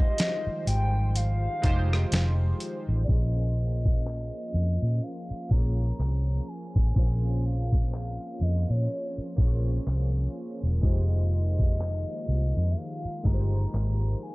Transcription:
0.00 3.05 D#3 medium
0.00 3.05 F3 medium
0.00 0.46 G#3 medium
0.00 0.47 D#4 medium
0.00 0.47 F4 medium
0.00 3.05 F4 medium
0.00 0.48 G4 medium
0.00 0.48 C5 medium
0.00 3.05 C5 medium
0.00 0.67 D#5 loud
0.18 snare loud
0.18 closed hi-hat medium
0.47 muted fingered electric bass stroke soft
0.67 1.46 G#1 medium
0.67 1.17 G5 loud
0.67 closed hi-hat medium
1.16 2.61 F5 loud
1.16 closed hi-hat medium
1.62 2.04 F1 loud
1.62 2.55 G#3 medium
1.62 2.55 D#4 medium
1.62 2.56 F4 medium
1.62 2.56 G4 medium
1.62 kick medium
1.62 closed hi-hat medium
1.66 2.57 C5 medium
1.93 cross-stick medium
2.12 2.52 F1 medium
2.12 snare loud
2.12 closed hi-hat medium
2.60 closed hi-hat medium
2.89 3.05 A1 medium
3.04 4.33 A#3 medium
3.04 3.11 D5 medium
3.08 4.30 A#1 loud
3.08 14.34 F3 medium
3.08 6.92 A#3 medium
3.08 4.34 C#4 medium
3.08 10.79 C#4 medium
3.08 14.34 F4 medium
3.08 4.34 F4 medium
3.08 4.35 G#4 medium
3.08 4.35 C5 medium
3.08 5.04 D#5 loud
3.08 kick loud
3.08 closed hi-hat medium
3.58 closed hi-hat medium
3.85 kick loud
4.05 clap loud
4.05 closed hi-hat medium
4.54 4.77 F2 medium
4.54 closed hi-hat medium
4.82 4.99 A#2 medium
5.03 5.53 F5 loud
5.03 closed hi-hat medium
5.31 muted fingered electric bass stroke soft
5.49 5.91 A#1 loud
5.49 6.42 A#3 medium
5.49 6.43 C#4 medium
5.49 6.43 F4 medium
5.49 6.44 G#4 medium
5.49 6.50 A#5 loud
5.49 kick medium
5.49 closed hi-hat medium
5.53 6.44 C#5 medium
5.99 6.39 C2 medium
5.99 clap loud
5.99 closed hi-hat medium
6.48 7.45 G#5 loud
6.48 closed hi-hat soft
6.64 closed hi-hat soft
6.76 6.92 A1 medium
6.76 kick medium
6.80 closed hi-hat medium
6.94 8.17 A#1 loud
6.94 8.20 A#3 medium
6.94 14.34 A#3 medium
6.94 7.03 C4 medium
6.94 8.21 F4 medium
6.94 8.22 G#4 medium
6.94 kick loud
6.94 closed hi-hat medium
6.98 8.24 C#4 medium
6.98 8.22 C5 medium
7.45 7.90 F5 loud
7.45 closed hi-hat medium
7.72 kick loud
7.93 8.44 F5 loud
7.93 clap loud
7.93 closed hi-hat medium
8.41 8.64 F2 medium
8.41 8.72 D#5 medium
8.41 closed hi-hat medium
8.70 8.86 A#2 medium
8.70 9.67 C#5 medium
8.90 closed hi-hat medium
9.18 muted fingered electric bass stroke soft
9.36 9.78 A#1 medium
9.36 10.29 A#3 medium
9.36 10.30 C#4 medium
9.36 10.30 F4 medium
9.36 10.31 G#4 medium
9.36 kick medium
9.36 closed hi-hat medium
9.40 9.47 C5 medium
9.47 10.35 C#5 medium
9.86 10.26 C2 medium
9.86 clap loud
9.86 closed hi-hat medium
10.35 closed hi-hat soft
10.51 closed hi-hat soft
10.63 10.80 E1 medium
10.63 closed hi-hat medium
10.81 12.04 F1 loud
10.81 14.34 D#3 medium
10.81 12.08 G#3 medium
10.81 12.08 D#4 medium
10.81 12.09 F4 medium
10.81 12.09 G4 medium
10.81 12.73 D#5 loud
10.81 kick loud
10.81 closed hi-hat medium
10.86 12.10 C5 medium
11.32 closed hi-hat medium
11.60 kick loud
11.80 clap loud
11.80 closed hi-hat medium
12.28 12.51 C2 medium
12.28 closed hi-hat medium
12.57 12.73 F2 medium
12.72 12.79 E5 medium
12.77 13.25 F5 loud
12.77 closed hi-hat medium
13.05 muted fingered electric bass stroke soft
13.24 13.65 G1 medium
13.24 14.16 G#3 medium
13.24 14.17 D#4 medium
13.24 14.17 F4 medium
13.24 14.18 G4 medium
13.24 13.34 A#4 medium
13.24 14.18 A#5 loud
13.24 kick medium
13.24 closed hi-hat medium
13.34 14.22 C5 medium
13.73 14.13 G#1 medium
13.73 clap loud
13.73 closed hi-hat medium
14.22 14.34 G#5 medium
14.22 closed hi-hat soft

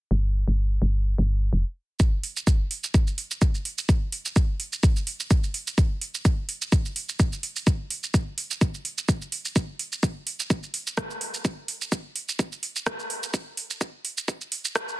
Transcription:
0.11 0.44 G1 medium
0.48 0.79 G1 medium
0.82 1.15 G1 medium
1.18 1.50 G1 medium
1.53 1.64 F1 medium
2.00 kick loud
2.00 shaker soft
2.23 open hi-hat medium
2.37 shaker soft
2.47 kick loud
2.47 shaker medium
2.71 open hi-hat medium
2.84 shaker soft
2.94 kick loud
2.94 shaker medium
3.07 shaker soft
3.18 open hi-hat medium
3.31 shaker soft
3.42 kick loud
3.42 shaker medium
3.55 shaker soft
3.65 open hi-hat medium
3.78 open hi-hat soft
3.78 shaker soft
3.89 kick loud
3.89 shaker soft
4.12 open hi-hat medium
4.25 shaker soft
4.36 kick loud
4.36 shaker soft
4.60 open hi-hat medium
4.73 shaker soft
4.83 kick loud
4.83 shaker medium
4.96 shaker soft
5.07 open hi-hat medium
5.20 shaker soft
5.31 kick loud
5.31 shaker medium
5.44 shaker soft
5.54 open hi-hat loud
5.67 open hi-hat soft
5.67 shaker soft
5.78 kick loud
5.78 shaker soft
6.01 open hi-hat medium
6.14 shaker soft
6.25 kick loud
6.25 shaker medium
6.49 open hi-hat medium
6.62 shaker soft
6.72 kick loud
6.72 shaker soft
6.85 shaker soft
6.96 open hi-hat medium
7.09 shaker soft
7.20 kick loud
7.20 shaker soft
7.33 shaker soft
7.43 open hi-hat medium
7.56 open hi-hat soft
7.56 shaker soft
7.67 kick loud
7.67 shaker soft
7.90 open hi-hat medium
8.03 shaker soft
8.14 kick loud
8.14 shaker soft
8.38 open hi-hat medium
8.51 shaker soft
8.61 kick loud
8.61 shaker soft
8.74 shaker soft
8.85 open hi-hat medium
8.98 shaker soft
9.09 kick loud
9.09 shaker soft
9.22 shaker soft
9.32 open hi-hat loud
9.45 open hi-hat soft
9.45 shaker soft
9.56 kick loud
9.56 shaker soft
9.79 open hi-hat medium
9.92 shaker soft
10.03 kick loud
10.03 shaker soft
10.27 open hi-hat medium
10.40 shaker soft
10.50 kick loud
10.50 shaker soft
10.63 shaker soft
10.74 open hi-hat medium
10.87 shaker soft
10.97 kick loud
10.97 cross-stick medium
10.97 shaker soft
11.10 shaker soft
11.21 open hi-hat medium
11.34 open hi-hat soft
11.34 shaker soft
11.45 kick loud
11.45 shaker soft
11.68 open hi-hat medium
11.81 shaker soft
11.92 kick loud
11.92 shaker medium
12.16 open hi-hat medium
12.29 shaker soft
12.39 kick loud
12.39 shaker medium
12.52 shaker soft
12.63 open hi-hat medium
12.76 shaker soft
12.86 kick loud
12.86 cross-stick loud
12.86 shaker medium
12.99 shaker soft
13.10 open hi-hat medium
13.23 open hi-hat soft
13.23 shaker soft
13.34 kick loud
13.34 shaker medium
13.57 open hi-hat medium
13.70 shaker soft
13.81 kick loud
13.81 shaker medium
14.05 open hi-hat medium
14.18 shaker soft
14.28 kick loud
14.28 shaker medium
14.41 shaker soft
14.52 open hi-hat medium
14.65 shaker soft
14.75 kick loud
14.75 cross-stick loud
14.75 shaker medium
14.89 shaker soft

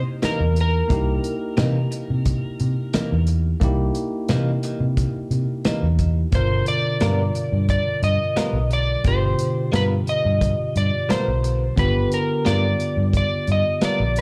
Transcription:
0.00 0.84 A#3 medium
0.00 0.85 D#4 medium
0.00 0.86 E4 medium
0.00 0.86 G4 medium
0.22 0.43 C3 medium
0.22 0.43 E3 medium
0.22 0.43 A#3 medium
0.22 0.43 D#4 medium
0.22 0.58 A#4 medium
0.22 muted fingered electric bass stroke soft
0.22 snare loud
0.22 closed hi-hat medium
0.40 0.82 E2 medium
0.56 closed hi-hat soft
0.61 3.26 A#4 medium
0.88 1.18 C2 loud
0.88 3.56 A#3 medium
0.88 3.57 D#4 medium
0.88 3.57 E4 medium
0.88 3.58 G4 medium
0.88 kick loud
0.88 closed hi-hat medium
1.24 closed hi-hat medium
1.57 1.78 C3 medium
1.57 1.86 C3 medium
1.57 1.78 E3 medium
1.57 1.78 A#3 medium
1.57 1.79 D#4 medium
1.57 snare loud
1.57 closed hi-hat medium
1.92 closed hi-hat medium
2.10 2.38 C3 medium
2.25 kick medium
2.25 closed hi-hat medium
2.59 2.74 C3 medium
2.59 closed hi-hat soft
2.93 3.14 C3 medium
2.93 3.14 E3 medium
2.93 3.14 A#3 medium
2.93 3.15 D#4 medium
2.93 muted fingered electric bass stroke soft
2.93 snare loud
2.93 closed hi-hat medium
3.12 3.54 E2 medium
3.27 closed hi-hat medium
3.60 3.90 C2 loud
3.60 6.28 A#3 medium
3.60 6.29 D#4 medium
3.60 6.29 E4 medium
3.60 kick loud
3.60 closed hi-hat medium
3.64 6.30 G4 medium
3.95 closed hi-hat medium
4.28 4.50 C3 medium
4.28 4.57 C3 medium
4.28 4.50 E3 medium
4.28 4.50 A#3 medium
4.28 4.51 D#4 medium
4.28 snare loud
4.28 closed hi-hat medium
4.63 closed hi-hat medium
4.80 5.08 C3 medium
4.97 kick medium
4.97 closed hi-hat medium
5.31 5.45 C3 medium
5.31 closed hi-hat soft
5.64 5.86 C3 medium
5.64 5.86 E3 medium
5.64 5.86 A#3 medium
5.64 5.87 D#4 medium
5.64 muted fingered electric bass stroke soft
5.64 snare loud
5.64 closed hi-hat medium
5.83 6.24 E2 medium
5.99 kick medium
5.99 closed hi-hat medium
6.32 6.61 G1 loud
6.32 9.00 B2 medium
6.32 9.01 D3 medium
6.32 9.01 F4 medium
6.32 9.02 A#4 medium
6.32 6.68 C5 medium
6.32 kick loud
6.32 closed hi-hat medium
6.66 7.69 D5 loud
6.66 closed hi-hat medium
7.00 7.29 G2 medium
7.00 7.22 G3 medium
7.00 7.22 B3 medium
7.00 7.22 F4 medium
7.00 7.22 A#4 medium
7.00 snare loud
7.00 closed hi-hat medium
7.35 closed hi-hat medium
7.52 7.80 G2 medium
7.69 8.01 D5 medium
7.69 kick medium
7.69 closed hi-hat medium
8.02 8.17 G2 medium
8.02 8.73 D#5 medium
8.02 closed hi-hat soft
8.36 8.57 G3 medium
8.36 8.57 B3 medium
8.36 8.58 F4 medium
8.36 8.58 A#4 medium
8.36 muted fingered electric bass stroke soft
8.36 snare loud
8.36 closed hi-hat medium
8.53 8.95 B1 medium
8.70 9.07 D5 loud
8.70 closed hi-hat medium
9.04 9.33 G1 medium
9.04 11.72 B2 medium
9.04 11.73 D3 medium
9.04 11.74 F4 medium
9.04 11.74 G4 medium
9.04 9.70 C5 medium
9.04 kick loud
9.04 closed hi-hat medium
9.39 closed hi-hat medium
9.72 10.01 G2 medium
9.72 9.93 G3 medium
9.72 9.93 B3 medium
9.72 9.94 F4 medium
9.72 9.94 A#4 medium
9.72 9.84 B4 medium
9.72 snare loud
9.72 closed hi-hat medium
10.07 10.77 D#5 loud
10.07 closed hi-hat medium
10.25 10.53 G2 medium
10.41 kick medium
10.41 closed hi-hat medium
10.76 10.90 G2 medium
10.76 11.11 D5 medium
10.76 closed hi-hat medium
11.09 11.30 G3 medium
11.09 11.30 B3 medium
11.09 11.30 F4 medium
11.09 11.30 A#4 medium
11.09 11.79 C5 medium
11.09 muted fingered electric bass stroke soft
11.09 snare loud
11.09 closed hi-hat medium
11.28 11.69 B1 medium
11.44 closed hi-hat medium
11.76 12.06 G1 loud
11.76 14.21 D3 medium
11.76 14.21 B3 medium
11.76 14.21 F4 medium
11.76 14.21 G4 medium
11.76 12.13 B4 medium
11.76 kick loud
11.76 closed hi-hat medium
12.11 12.47 A#4 medium
12.11 closed hi-hat medium
12.45 12.74 G2 medium
12.45 12.66 G3 medium
12.45 12.66 B3 medium
12.45 12.66 F4 medium
12.45 12.66 A#4 medium
12.45 13.16 D5 medium
12.45 snare loud
12.45 closed hi-hat medium
12.80 closed hi-hat medium
12.97 13.25 G2 medium
13.13 13.50 D5 medium
13.13 kick medium
13.13 closed hi-hat medium
13.47 13.62 G2 medium
13.47 closed hi-hat soft
13.52 13.84 D#5 medium
13.81 14.02 G3 medium
13.81 14.02 B3 medium
13.81 14.03 F4 medium
13.81 14.03 A#4 medium
13.81 14.18 D5 medium
13.81 muted fingered electric bass stroke soft
13.81 snare loud
13.81 closed hi-hat medium
14.00 14.21 A#1 medium
14.16 closed hi-hat medium

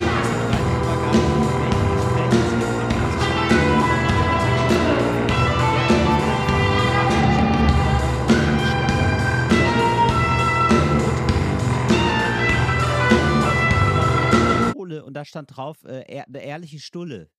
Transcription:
0.00 0.50 A#1 medium
0.00 0.51 F3 medium
0.00 0.51 A#3 medium
0.00 0.52 F4 medium
0.00 0.21 G4 medium
0.00 0.51 A#4 medium
0.24 open hi-hat medium
0.51 1.09 E1 medium
0.51 2.30 G3 medium
0.51 2.30 B3 medium
0.51 2.30 E4 medium
0.51 2.29 G4 medium
0.51 kick medium
0.51 open hi-hat medium
0.83 open hi-hat medium
1.12 1.40 D2 medium
1.12 snare loud
1.12 open hi-hat medium
1.42 1.70 E1 medium
1.42 open hi-hat medium
1.72 2.00 G1 medium
1.72 kick medium
1.72 open hi-hat medium
2.01 2.29 E1 medium
2.01 open hi-hat medium
2.30 2.87 A#1 medium
2.30 2.90 F3 medium
2.30 2.90 A#3 medium
2.30 2.90 F4 medium
2.30 2.90 A#4 medium
2.30 snare medium
2.30 open hi-hat medium
2.61 open hi-hat medium
2.90 3.47 E1 medium
2.90 4.68 G3 medium
2.90 4.67 B3 medium
2.90 4.68 E4 medium
2.90 4.67 G4 medium
2.90 kick loud
2.90 open hi-hat medium
3.20 3.37 G4 medium
3.20 open hi-hat medium
3.37 3.51 A4 medium
3.49 3.78 D2 medium
3.49 3.80 B4 medium
3.49 snare loud
3.49 open hi-hat medium
3.80 4.08 E1 medium
3.80 4.96 E4 medium
3.80 open hi-hat medium
4.09 4.38 G1 medium
4.09 kick loud
4.09 open hi-hat medium
4.39 4.68 E1 medium
4.39 open hi-hat medium
4.56 snare soft
4.69 5.26 A#1 loud
4.69 5.29 F3 medium
4.69 5.28 A#3 medium
4.69 5.28 A#4 medium
4.69 snare medium
4.69 open hi-hat medium
4.99 open hi-hat soft
5.29 5.85 E1 medium
5.29 7.07 B3 medium
5.29 7.08 E4 medium
5.29 7.07 G4 medium
5.29 7.08 B4 medium
5.29 5.47 E5 loud
5.29 kick medium
5.29 open hi-hat medium
5.47 5.60 D5 medium
5.59 5.74 A4 medium
5.59 open hi-hat medium
5.76 5.88 E5 medium
5.88 6.17 D2 medium
5.88 6.03 D5 medium
5.88 snare loud
5.88 open hi-hat medium
6.07 6.20 A4 medium
6.19 6.47 E1 medium
6.19 7.96 G4 loud
6.19 open hi-hat medium
6.49 6.77 G1 medium
6.49 kick medium
6.49 open hi-hat medium
6.79 7.07 E1 medium
6.79 open hi-hat medium
7.08 7.65 D2 medium
7.08 7.68 A3 medium
7.08 7.68 D4 medium
7.08 7.69 A4 medium
7.08 7.68 D5 medium
7.08 snare medium
7.23 high tom medium
7.39 mid tom medium
7.54 floor tom medium
7.69 8.25 E1 medium
7.69 9.48 B3 medium
7.69 9.47 E4 medium
7.69 9.47 G4 medium
7.69 9.47 B4 medium
7.69 kick medium
7.69 open hi-hat medium
7.99 open hi-hat medium
8.28 8.57 D2 medium
8.28 9.46 G5 loud
8.28 snare loud
8.28 open hi-hat medium
8.58 8.86 E1 medium
8.58 open hi-hat medium
8.89 9.17 G1 medium
8.89 kick loud
8.89 open hi-hat medium
9.18 9.46 E1 medium
9.18 open hi-hat medium
9.49 10.05 A#1 loud
9.49 10.10 F3 medium
9.49 10.09 A#3 medium
9.49 10.09 F4 medium
9.49 10.09 A#4 medium
9.49 9.64 E5 medium
9.49 snare medium
9.49 open hi-hat medium
9.65 10.08 A#4 medium
9.65 snare soft
9.79 open hi-hat medium
10.09 10.65 E1 medium
10.09 11.89 G3 medium
10.09 11.89 B3 medium
10.09 11.88 E4 medium
10.09 11.88 G4 medium
10.09 10.68 E5 loud
10.09 kick medium
10.09 open hi-hat medium
10.39 open hi-hat medium
10.69 10.97 D2 medium
10.69 snare loud
10.69 open hi-hat medium
10.99 11.27 E1 medium
10.99 open hi-hat medium
11.29 11.57 G1 loud
11.29 kick loud
11.29 open hi-hat medium
11.59 11.88 E1 medium
11.59 open hi-hat medium
11.89 12.46 A#1 loud
11.89 12.50 F3 medium
11.89 12.50 A#3 medium
11.89 12.51 F4 medium
11.89 12.51 A#4 medium
11.89 snare medium
11.89 open hi-hat medium
11.93 12.06 A#5 loud
12.05 12.21 A5 medium
12.05 snare soft
12.19 open hi-hat medium
12.25 12.37 G5 medium
12.39 12.52 E5 medium
12.49 13.06 E1 medium
12.49 14.30 G3 medium
12.49 14.29 B3 medium
12.49 14.29 E4 medium
12.49 14.30 G4 medium
12.49 kick loud
12.49 open hi-hat medium
12.54 12.67 G5 loud
12.68 12.83 E5 medium
12.80 12.96 D5 medium
12.80 open hi-hat medium
13.00 13.12 B4 medium
13.10 13.39 D2 medium
13.10 snare loud
13.10 open hi-hat medium
13.15 13.42 D5 loud
13.41 13.69 E1 medium
13.41 open hi-hat medium
13.46 14.61 E5 loud
13.70 13.99 G1 medium
13.70 kick loud
13.70 open hi-hat medium
14.00 14.29 E1 medium
14.00 open hi-hat medium
14.31 14.74 A#1 loud
14.31 14.74 F3 medium
14.31 14.74 A#3 medium
14.31 14.74 F4 medium
14.31 14.74 A#4 medium
14.31 snare loud
14.31 open hi-hat medium
14.48 snare soft
14.62 open hi-hat medium

